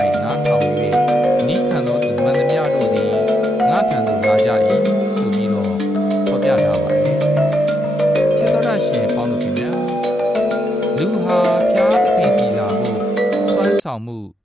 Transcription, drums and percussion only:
0.13 maracas medium
0.45 maracas medium
0.61 maracas medium
0.92 maracas medium
1.08 maracas medium
1.39 maracas medium
1.55 maracas medium
1.87 maracas medium
2.02 maracas medium
2.34 maracas medium
2.50 maracas medium
2.81 maracas medium
2.96 maracas medium
3.28 maracas medium
3.44 maracas medium
3.75 maracas soft
3.91 maracas medium
4.23 maracas medium
4.39 maracas medium
4.70 maracas medium
4.85 maracas medium
5.17 maracas medium
5.33 maracas medium
5.64 maracas medium
5.80 maracas medium
6.11 maracas medium
6.26 maracas medium
6.58 maracas medium
6.74 maracas medium
7.05 maracas medium
7.21 maracas medium
7.52 maracas medium
7.68 maracas medium
7.99 maracas medium
8.15 maracas medium
8.47 maracas medium
8.63 maracas medium
8.94 maracas medium
9.09 maracas medium
9.41 maracas medium
9.56 maracas medium
9.88 maracas medium
10.03 maracas medium
10.35 maracas medium
10.51 maracas medium
10.83 maracas medium
10.98 maracas medium
11.29 maracas medium
11.44 maracas medium
11.76 maracas medium
11.91 maracas medium
12.23 maracas medium
12.38 maracas medium
12.69 maracas medium
12.85 maracas medium
13.16 maracas medium
13.32 maracas medium
13.63 maracas medium

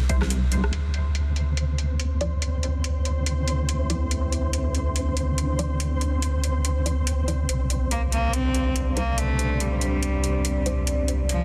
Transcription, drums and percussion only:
0.09 kick medium
0.09 closed hi-hat medium
0.22 cross-stick medium
0.22 snare soft
0.22 high conga medium
0.30 closed hi-hat medium
0.52 closed hi-hat medium
0.52 high conga medium
0.64 cross-stick medium
0.73 closed hi-hat medium
0.94 closed hi-hat soft
1.15 closed hi-hat medium
1.36 closed hi-hat soft
1.57 closed hi-hat medium
1.78 closed hi-hat soft
2.00 closed hi-hat medium
2.21 closed hi-hat soft
2.42 closed hi-hat medium
2.63 closed hi-hat soft
2.84 closed hi-hat medium
3.05 closed hi-hat soft
3.26 closed hi-hat medium
3.48 closed hi-hat soft
3.69 closed hi-hat medium
3.90 closed hi-hat medium
4.11 closed hi-hat medium
4.32 closed hi-hat soft
4.53 closed hi-hat medium
4.75 closed hi-hat soft
4.96 closed hi-hat medium
5.17 closed hi-hat soft
5.38 closed hi-hat medium
5.59 closed hi-hat soft
5.80 closed hi-hat medium
6.01 closed hi-hat soft
6.22 closed hi-hat medium
6.44 closed hi-hat soft
6.65 closed hi-hat medium
6.86 closed hi-hat soft
7.07 closed hi-hat medium
7.28 closed hi-hat soft
7.49 closed hi-hat medium
7.70 closed hi-hat soft
7.91 closed hi-hat medium
8.12 closed hi-hat soft
8.33 closed hi-hat medium
8.54 closed hi-hat soft
8.76 closed hi-hat medium
8.97 closed hi-hat soft
9.18 closed hi-hat medium
9.39 closed hi-hat soft
9.60 closed hi-hat medium
9.81 closed hi-hat soft
10.03 closed hi-hat medium
10.24 closed hi-hat soft
10.45 closed hi-hat medium
10.66 closed hi-hat soft
10.87 closed hi-hat medium
11.08 closed hi-hat soft
11.29 closed hi-hat medium

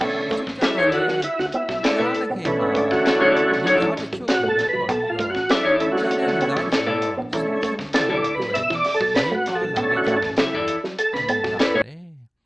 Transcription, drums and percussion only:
0.01 kick loud
0.01 crash medium
0.31 kick loud
0.31 closed hi-hat medium
0.47 kick medium
0.47 snare soft
0.61 snare loud
0.61 closed hi-hat medium
0.92 closed hi-hat medium
1.08 snare soft
1.22 closed hi-hat loud
1.39 snare soft
1.52 closed hi-hat medium
1.69 kick medium
1.69 snare soft
1.84 snare medium
1.84 closed hi-hat medium
2.14 closed hi-hat medium
2.45 kick loud
2.45 closed hi-hat medium
2.75 kick loud
2.75 closed hi-hat medium
2.91 kick medium
2.91 snare soft
3.06 snare loud
3.06 closed hi-hat medium
3.37 closed hi-hat medium
3.52 snare soft
3.67 closed hi-hat loud
3.82 kick loud
3.97 snare soft
3.97 closed hi-hat medium
4.13 kick medium
4.28 snare loud
4.28 closed hi-hat medium
4.59 snare soft
4.59 closed hi-hat medium
4.89 kick loud
4.89 closed hi-hat medium
5.19 kick loud
5.19 closed hi-hat medium
5.35 kick medium
5.35 snare soft
5.49 snare loud
5.49 closed hi-hat medium
5.80 closed hi-hat medium
5.96 snare soft
6.11 closed hi-hat loud
6.27 snare soft
6.41 closed hi-hat medium
6.57 kick loud
6.57 snare soft
6.72 snare medium
6.72 closed hi-hat medium
7.02 closed hi-hat medium
7.33 kick loud
7.33 closed hi-hat medium
7.63 kick loud
7.63 closed hi-hat medium
7.79 kick medium
7.79 snare soft
7.93 snare loud
7.93 closed hi-hat medium
8.24 closed hi-hat medium
8.41 snare soft
8.55 closed hi-hat loud
8.70 kick loud
8.70 snare soft
8.84 snare soft
8.84 open hi-hat medium
9.01 kick loud
9.15 snare loud
9.15 closed hi-hat medium
9.46 snare soft
9.46 closed hi-hat medium
9.76 kick loud
9.76 closed hi-hat medium
10.07 kick medium
10.07 closed hi-hat medium
10.23 kick medium
10.23 snare soft
10.37 snare loud
10.37 closed hi-hat medium
10.68 closed hi-hat medium
10.84 snare soft
10.99 closed hi-hat loud
11.15 snare soft
11.29 closed hi-hat medium
11.44 kick medium
11.44 snare soft
11.59 snare loud
11.59 closed hi-hat medium

